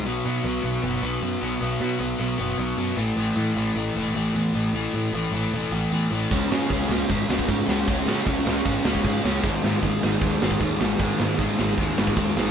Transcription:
<<
  \new Staff \with { instrumentName = "Overdriven electric guitar" } { \clef bass \time 4/4 \key cis \minor \tempo 4 = 153 r1 | r1 | r1 | r1 |
<cis gis cis'>8 <cis gis cis'>8 <cis gis cis'>8 <cis gis cis'>8 <cis gis cis'>8 <cis gis cis'>8 <cis gis cis'>8 <cis gis cis'>8 | <cis gis cis'>8 <cis gis cis'>8 <cis gis cis'>8 <cis gis cis'>8 <cis gis cis'>8 <cis gis cis'>8 <cis gis cis'>8 <cis gis cis'>8 | <gis, dis gis>8 <gis, dis gis>8 <gis, dis gis>8 <gis, dis gis>8 <gis, dis gis>8 <gis, dis gis>8 <gis, dis gis>8 <gis, dis gis>8 | <gis, dis gis>8 <gis, dis gis>8 <gis, dis gis>8 <gis, dis gis>8 <gis, dis gis>8 <gis, dis gis>8 <gis, dis gis>8 <gis, dis gis>8 | }
  \new Staff \with { instrumentName = "Overdriven electric guitar" } { \clef bass \time 4/4 \key cis \minor <b, fis b>8 <b, fis b>8 <b, fis b>8 <b, fis b>8 <b, fis b>8 <b, fis b>8 <b, fis b>8 <b, fis b>8 | <b, fis b>8 <b, fis b>8 <b, fis b>8 <b, fis b>8 <b, fis b>8 <b, fis b>8 <b, fis b>8 <a, e a>8 | <a, e a>8 <a, e a>8 <a, e a>8 <a, e a>8 <a, e a>8 <a, e a>8 <a, e a>8 <a, e a>8 | <a, e a>8 <a, e a>8 <a, e a>8 <a, e a>8 <a, e a>8 <a, e a>8 <a, e a>8 <a, e a>8 |
<cis gis cis'>8 <cis gis cis'>8 <cis gis cis'>8 <cis gis cis'>8 <cis gis cis'>8 <cis gis cis'>8 <cis gis cis'>8 <cis gis cis'>8 | <cis gis cis'>8 <cis gis cis'>8 <cis gis cis'>8 <cis gis cis'>8 <cis gis cis'>8 <cis gis cis'>8 <cis gis cis'>8 <cis gis cis'>8 | <gis, dis gis>8 <gis, dis gis>8 <gis, dis gis>8 <gis, dis gis>8 <gis, dis gis>8 <gis, dis gis>8 <gis, dis gis>8 <gis, dis gis>8 | <gis, dis gis>8 <gis, dis gis>8 <gis, dis gis>8 <gis, dis gis>8 <gis, dis gis>8 <gis, dis gis>8 <gis, dis gis>8 <gis, dis gis>8 | }
  \new Staff \with { instrumentName = "Picked electric bass" } { \clef bass \time 4/4 \key cis \minor b,,8 b,8 b,,8 b,,8 fis,,8 b,,8 fis,8 b,,8 | b,,8 b,8 b,,8 b,,8 fis,,8 b,,8 fis,8 a,,8 | a,,8 a,8 a,,8 a,,8 e,,8 a,,8 e,8 a,,8 | a,,8 a,8 a,,8 a,,8 e,,8 a,,8 e,8 a,,8 |
cis,8 cis8 cis,8 cis,8 gis,,8 cis,8 gis,8 cis,8 | cis,8 cis8 cis,8 cis,8 gis,,8 cis,8 gis,8 cis,8 | gis,,8 gis,8 gis,,8 gis,,8 dis,8 gis,,8 dis,8 gis,,8 | gis,,8 gis,8 gis,,8 gis,,8 dis,8 gis,,8 dis,8 gis,,8 | }
  \new DrumStaff \with { instrumentName = "Drums" } \drummode { \time 4/4 r4 r4 r4 r4 | r4 r4 r4 r4 | r4 r4 r4 r4 | r4 r4 r4 r4 |
<hho bd>8 sn8 <hho bd>8 sn8 <hho bd>8 sn16 bd16 <hho bd>8 sn8 | <hho bd>8 sn8 <hho bd>8 sn8 <hho bd>8 sn16 bd16 <hho bd>8 sn8 | <hho bd>8 sn8 <hho bd>8 sn8 <hho bd>8 sn16 bd16 <hho bd>8 sn8 | <hho bd>8 sn8 <hho bd>8 sn8 <hho bd>8 sn16 bd16 <hho bd>8 sn8 | }
>>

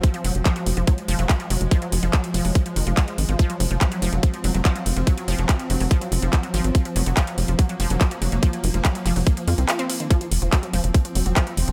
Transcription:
<<
  \new Staff \with { instrumentName = "Ambient pad" } { \time 4/4 \key f \phrygian \tempo 4 = 143 <f aes>1~ | <f aes>1 | c'1~ | c'1 |
bes1~ | bes1 | <f c'>1 | }
  \new Staff \with { instrumentName = "Synth arpeggio sound" } { \clef bass \time 4/4 \key f \phrygian r16 f16 ges16 r16 f16 ges16 r16 f16 ges16 r16 f16 ges16 r16 f16 ges16 r16 | f16 ges16 r16 f16 ges16 r16 f16 ges16 r16 f16 ees16 f16 aes16 f16 r16 f16 | f16 ges16 r16 f16 ges16 ges16 f16 ges16 r16 f16 ges16 ges16 f16 ges16 r16 f16 | ges16 ges16 f16 ges16 r16 f16 ges16 ges16 f16 ges16 r16 f16 ges16 ges16 f16 ges16 |
r16 f16 ges16 ges16 f16 ges16 r16 f16 ges16 ges16 f16 ges16 r16 f16 ges16 ges16 | f16 ges16 r16 f16 ges16 ges16 f16 ges16 r16 f16 f'16 c'16 f'16 c'16 f16 ees16 | f16 f16 r16 f16 ges16 ges16 f16 f16 r16 f16 ges16 ges16 f16 f16 r16 f16 | }
  \new Staff \with { instrumentName = "Analog synth bass" } { \clef bass \time 4/4 \key f \phrygian r8 f,,16 f,,16 r8 f,,16 f,,16 r8 f,,16 f,,16 r8 f,,16 f,,16 | r8 f,,16 f,,16 r8 f,,16 f,,16 r8 f,,16 f,,16 r8 aes,,16 aes,,16 | r8 f,,16 f,,16 r8 f,,16 f,,16 r8 f,,16 f,,16 r8 f,,16 f,,16 | r8 f,,16 f,,16 r8 f,,16 f,,16 r8 f,,16 f,,16 r8 aes,,16 aes,,16 |
r8 f,,16 f,,16 r8 f,,16 f,,16 r8 f,,16 f,,16 r8 f,,16 f,,16 | r8 f,,16 f,,16 r8 f,,16 f,,16 r8 f,16 c,16 r4 | r8 f,,16 f,,16 r8 f,,16 f,,16 r8 f,,16 f,,16 r8 f,,16 f,,16 | }
  \new DrumStaff \with { instrumentName = "Drums" } \drummode { \time 4/4 <hh bd>16 hh16 hho16 hh16 <hc hh bd>16 hh16 hho16 hh16 <hh bd>16 hh16 hho16 hh16 <hc hh bd>16 hh16 hho16 hh16 | <hh bd>16 hh16 hho16 hh16 <hc hh bd>16 hh16 hho16 hho16 <hh bd>16 hh16 hho16 hh16 <hc hh bd>16 hh16 hho16 hh16 | <hh bd>16 hh16 hho16 hh16 <hc hh bd>16 hh16 hho16 hh16 <hh bd>16 hh16 hho16 hh16 <hc hh bd>16 hh16 hho16 hh16 | <hh bd>16 hh16 hho16 hh16 <hc hh bd>16 hh16 hho16 hho16 <hh bd>16 hh16 hho16 hh16 <hc hh bd>16 hh16 hho16 hh16 |
<hh bd>16 hh16 hho16 hh16 <hc hh bd>16 hh16 hho16 hh16 <hh bd>16 hh16 hho16 hh16 <hc hh bd>16 hh16 hho16 hh16 | <hh bd>16 hh16 hho16 hh16 <hc hh bd>16 hh16 <hc hho>16 hho16 <hh bd>16 hh16 hho16 hh16 <hc hh>16 hh16 hho16 hh16 | <hh bd>16 hh16 hho16 hh16 <hc hh bd>16 hh16 hho16 hh16 <hh bd>16 hh16 hho16 hh16 <hc hh bd>16 hh16 hho16 hh16 | }
>>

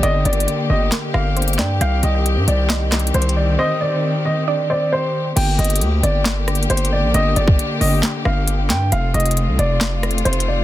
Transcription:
<<
  \new Staff \with { instrumentName = "Grand piano" } { \time 4/4 \key g \minor \tempo 4 = 135 ees''8 d''4 ees''8 r8 f''4 g''8 | f''8 ees''4 d''4. c''8 d''8 | ees''8 d''4 ees''8 r8 d''8 c''4 | g''8 ees''4 d''4. c''8 d''8 |
ees''8 d''4 ees''8 r8 f''4 g''8 | f''8 ees''4 d''4. c''8 d''8 | }
  \new Staff \with { instrumentName = "Synth pluck" } { \time 4/4 \key g \minor d''4 r4 bes'4 c''8 d''8 | g''4 r4 ees''4 r4 | c''4 r4 d''8 c''4. | r1 |
r1 | r1 | }
  \new Staff \with { instrumentName = "String section" } { \time 4/4 \key g \minor << { g'1~ | g'1~ | g'1 | g'1~ |
g'1 | f'1 | } \\ { <d bes>1 | <ees c'>1~ | <ees c'>1 | <d bes>1~ |
<d bes>1 | <c a>1 | } >> }
  \new Staff \with { instrumentName = "808-style bass" } { \clef bass \time 4/4 \key g \minor g,,8 g,,8 r8 g,,8 r8 g,,4 g,8 | c,8 c,8. g,16 c,4. c,4 | r1 | g,,8 g,,8 d,8 g,,4. g,,8. bes,,16 |
g,,8 g,,8 r8 g,,8 r8 g,,4 g,8 | f,,8 f,,8. c,16 f,,4. f,,4 | }
  \new DrumStaff \with { instrumentName = "Drums" } \drummode { \time 4/4 \tuplet 3/2 { hh16 r16 r16 <hh hho>16 hh16 hh16 } hh4 <hc hh sn>8 ss8 hh32 hh32 hh32 hh32 <hc hh sn>8 | hh8 hh8 hh8 hh8 \tuplet 3/2 { <hc hh sn>16 r16 r16 <hc hh ss sn>16 hh16 hh16 hh16 hh16 hh16 r16 r16 r16 } | r4 r4 r4 r4 | <cymc hh>8 hh32 hh32 hh32 hh32 hh8 hh8 \tuplet 3/2 { <hc hh sn>16 r16 r16 <hh ss>16 hh16 hh16 hh16 hh16 hh16 r16 r16 r16 } |
hh8 hh16 bd16 hh8 hho8 <hc hh sn>8 ss8 hh8 <hc hh sn>8 | hh8 hh32 hh32 hh32 hh32 hh8 hh8 \tuplet 3/2 { <hc hh sn>16 r16 r16 <hh ss>16 hh16 hh16 hh16 hh16 hh16 r16 r16 r16 } | }
>>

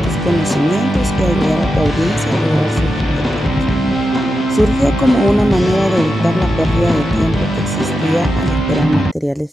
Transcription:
<<
  \new Staff \with { instrumentName = "Transistor combo organ" } { \time 4/4 \key c \lydian \tempo 4 = 132 << { r2. d'''4 | r1 | r1 | r1 |
r1 | } \\ { <g' b' d''>1 | <fis' a' d''>2.~ <fis' a' d''>8 <g' c'' e''>8~ | <g' c'' e''>1 | <a' cis'' e''>1 |
<g' b' d''>2 <g' c'' e''>2 | } >> }
  \new Staff \with { instrumentName = "Distorted electric guitar" } { \clef bass \time 4/4 \key c \lydian <g, d g>8 <g, d g>8 <g, d g>8 <g, d g>8 <g, d g>8 <g, d g>8 <g, d g>8 <g, d g>8 | <d, a, d>8 <d, a, d>8 <d, a, d>8 <d, a, d>8 <d, a, d>8 <d, a, d>8 <d, a, d>8 <c g c'>8 | <c g c'>8 <c g c'>8 <c g c'>8 <c g c'>8 <c g c'>8 <c g c'>8 <c g c'>8 <c g c'>8 | <a, e a>8 <a, e a>8 <a, e a>8 <a, e a>8 <a, e a>8 <a, e a>8 <a, e a>8 <a, e a>8 |
<g, d g>8 <g, d g>8 <g, d g>8 <g, d g>8 <c g c'>8 <c g c'>8 <c g c'>8 <c g c'>8 | }
  \new DrumStaff \with { instrumentName = "Drums" } \drummode { \time 4/4 <hho bd>4 <hho sn>4 <hho bd>8 bd8 <hho sn>8 bd16 bd16 | <cymc bd>4 <hho sn>4 <hho bd>8 bd8 <hho sn>8 bd16 bd16 | <hho bd>4 <hho sn>4 <hho bd>8 bd8 <hho sn>8 bd16 bd16 | <cymc bd>4 <hho sn>4 <hho bd>8 bd8 <hho sn>8 bd16 bd16 |
<hho bd>4 <hho sn>4 <hho bd>8 bd8 sn16 tommh16 toml16 tomfh16 | }
>>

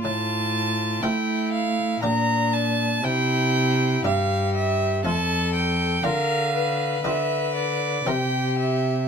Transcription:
<<
  \new Staff \with { instrumentName = "Violin" } { \time 3/4 \key f \major \tempo 4 = 60 a''4 g''8 f''8 bes''8 a''8 | g''4 f''8 e''8 a''8 g''8 | f''4 e''8 d''8 g''8 e''8 | }
  \new Staff \with { instrumentName = "Violin" } { \time 3/4 \key f \major f'4 e'4 d'4 | e'4 g'4 a'4 | bes'8 b'4. g'4 | }
  \new Staff \with { instrumentName = "Harpsichord" } { \time 3/4 \key f \major a,4 <a c' f' a'>4 <bes, bes d' g'>4 | c4 <g, bes e' g'>4 <f, a f'>4 | <d bes f'>4 <d b f' g'>4 <c c' e' bes'>4 | }
  \new Staff \with { instrumentName = "Cello" } { \clef bass \time 3/4 \key f \major a,4 a4 bes,4 | c4 g,4 f,4 | d4 d4 c4 | }
>>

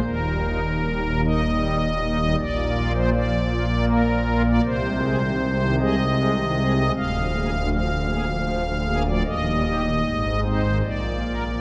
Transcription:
<<
  \new Staff \with { instrumentName = "Pipe organ" } { \time 3/4 \key bes \mixolydian \tempo 4 = 78 bes'4. ees''4. | d''8. c''16 d''4 bes'8. d''16 | c''4. ees''4. | f''4 f''4.~ f''16 d''16 |
ees''4. c''8 d''4 | }
  \new Staff \with { instrumentName = "Pipe organ" } { \clef bass \time 3/4 \key bes \mixolydian << { ees,16 g16 <bes ees'>16 bes,16 g16 bes,16 <bes ees'>16 g8 bes,16 <bes ees'>16 g16 | bes,16 bes16 <bes f'>16 f16 bes16 f16 <bes f'>16 bes8 f16 <bes f'>16 bes16 | c16 aes16 <aes aes'>16 ees16 aes16 ees16 <aes aes'>16 aes8 ees16 <aes aes'>16 aes16 | d,16 f16 <bes aes'>16 d16 f16 d16 <bes aes'>16 f8 d16 <bes aes'>16 f16 |
ees,16 g16 <bes g'>16 bes,16 aes,16 aes16 <c' ees'>16 ees16 bes,16 bes16 <bes bes'>16 f16 | } \\ { ees,,2. | bes,,2. | c,2. | d,,2. |
ees,,4 aes,,4 bes,,4 | } >> }
>>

